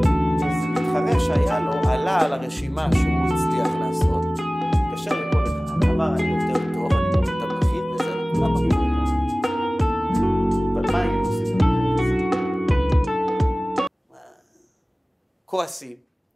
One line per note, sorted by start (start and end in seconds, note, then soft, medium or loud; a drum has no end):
0.00 0.54 D2 medium
0.00 2.85 E3 medium
0.00 2.87 A3 medium
0.00 kick loud
0.00 closed hi-hat medium
0.04 2.89 C#4 medium
0.04 2.91 D4 medium
0.04 0.42 A4 medium
0.04 shaker medium
0.11 2.92 F#4 medium
0.38 1.15 F#4 medium
0.38 closed hi-hat medium
0.38 shaker soft
0.61 closed hi-hat soft
0.61 shaker medium
0.75 snare loud
0.75 closed hi-hat medium
0.75 shaker medium
1.12 1.43 E2 medium
1.12 1.50 B4 medium
1.12 kick medium
1.12 closed hi-hat medium
1.12 shaker soft
1.33 kick medium
1.33 closed hi-hat soft
1.46 closed hi-hat medium
1.46 shaker medium
1.51 2.18 A4 medium
1.72 snare soft
1.83 kick medium
1.83 closed hi-hat medium
1.83 shaker soft
2.20 snare loud
2.20 closed hi-hat medium
2.20 shaker medium
2.56 2.88 C#2 medium
2.56 closed hi-hat medium
2.56 shaker medium
2.77 shaker medium
2.86 5.74 E3 medium
2.86 5.76 A3 medium
2.92 3.43 D2 medium
2.92 5.78 C4 medium
2.92 3.28 F#4 medium
2.92 kick loud
2.92 closed hi-hat medium
2.92 shaker medium
2.96 5.80 D4 medium
2.96 5.81 F#4 medium
3.28 4.38 A4 medium
3.28 closed hi-hat medium
3.28 shaker soft
3.51 closed hi-hat soft
3.51 shaker soft
3.64 snare loud
3.64 closed hi-hat medium
3.64 shaker medium
4.01 4.32 E2 medium
4.01 kick medium
4.01 closed hi-hat medium
4.01 shaker soft
4.22 closed hi-hat soft
4.36 5.11 G#4 medium
4.36 closed hi-hat medium
4.36 shaker medium
4.61 snare soft
4.73 kick medium
4.73 closed hi-hat medium
4.73 shaker soft
5.09 5.83 D5 loud
5.09 snare loud
5.09 closed hi-hat medium
5.09 shaker medium
5.32 kick loud
5.46 5.77 D2 medium
5.46 closed hi-hat medium
5.46 shaker soft
5.67 shaker medium
5.76 8.28 E3 medium
5.76 8.29 G#3 medium
5.82 6.32 E2 loud
5.82 8.31 B3 medium
5.82 5.93 B4 medium
5.82 kick loud
5.82 closed hi-hat medium
5.82 shaker medium
5.86 8.33 D#4 medium
5.86 8.34 F#4 medium
6.17 6.93 G#4 medium
6.17 closed hi-hat medium
6.17 shaker medium
6.40 closed hi-hat soft
6.40 shaker soft
6.54 snare loud
6.54 closed hi-hat medium
6.54 shaker medium
6.90 7.22 F#2 medium
6.90 7.22 C#5 medium
6.90 kick medium
6.90 closed hi-hat medium
6.90 shaker soft
7.12 kick medium
7.12 closed hi-hat soft
7.23 7.27 A#4 medium
7.23 closed hi-hat medium
7.23 shaker medium
7.28 8.00 B4 medium
7.50 snare soft
7.62 kick medium
7.62 closed hi-hat medium
7.62 shaker soft
7.98 8.72 A#4 medium
7.98 snare loud
7.98 closed hi-hat medium
7.98 shaker medium
8.32 8.66 B1 medium
8.32 8.70 E3 soft
8.32 8.70 G#3 soft
8.32 8.67 B3 soft
8.32 closed hi-hat medium
8.32 shaker soft
8.37 8.72 D#4 soft
8.37 8.73 G#4 medium
8.56 shaker medium
8.65 10.11 B3 medium
8.65 10.09 E4 medium
8.70 9.22 C#2 loud
8.70 10.13 C#4 medium
8.70 9.44 G#4 medium
8.70 kick loud
8.70 closed hi-hat medium
8.70 shaker medium
8.75 10.14 D#4 medium
8.75 10.16 G#5 medium
9.06 closed hi-hat medium
9.06 shaker medium
9.29 closed hi-hat soft
9.29 shaker soft
9.43 9.77 A#4 medium
9.43 snare loud
9.43 closed hi-hat medium
9.43 shaker medium
9.79 10.11 D#2 medium
9.79 10.83 A4 medium
9.79 kick medium
9.79 closed hi-hat medium
9.79 shaker soft
10.09 11.53 F#3 medium
10.09 11.56 A#3 medium
10.14 10.78 F#1 loud
10.14 11.57 D4 medium
10.14 closed hi-hat medium
10.14 shaker medium
10.19 11.59 E4 medium
10.19 11.61 F#4 medium
10.51 closed hi-hat medium
10.51 shaker soft
10.84 10.89 A4 medium
10.84 closed hi-hat medium
10.84 shaker medium
10.88 11.19 G1 medium
10.88 11.62 A#4 medium
10.88 snare loud
11.24 11.55 A1 medium
11.24 open hi-hat soft
11.24 shaker soft
11.45 closed hi-hat soft
11.45 shaker medium
11.54 13.87 F#3 medium
11.54 13.87 C#4 medium
11.60 12.11 B1 loud
11.60 13.87 D4 medium
11.60 11.98 A4 medium
11.60 kick loud
11.60 closed hi-hat medium
11.64 13.87 E4 medium
11.64 13.87 A4 medium
11.97 12.72 F#4 loud
11.97 closed hi-hat medium
12.19 closed hi-hat soft
12.32 snare loud
12.32 closed hi-hat medium
12.69 13.00 C#2 medium
12.69 13.07 B4 medium
12.69 kick medium
12.69 closed hi-hat medium
12.90 kick medium
12.90 closed hi-hat soft
13.04 13.79 A4 medium
13.04 closed hi-hat medium
13.28 snare soft
13.40 kick medium
13.40 closed hi-hat medium
13.76 13.87 C#5 loud
13.76 snare loud
13.76 closed hi-hat medium